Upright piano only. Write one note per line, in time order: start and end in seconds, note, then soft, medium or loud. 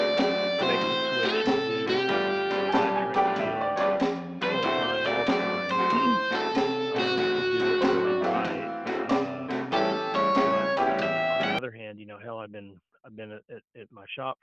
2.69 2.74 G#5 medium
2.73 2.94 A5 loud
2.96 3.16 G#5 medium
3.17 3.37 G5 medium
3.40 3.59 E5 medium
3.61 3.79 D5 medium
3.76 3.81 C#5 medium
3.80 4.20 D5 medium
7.81 8.02 C5 medium
8.04 8.24 D5 medium
8.21 8.26 E5 medium
8.25 9.07 F5 medium
9.09 9.60 D5 medium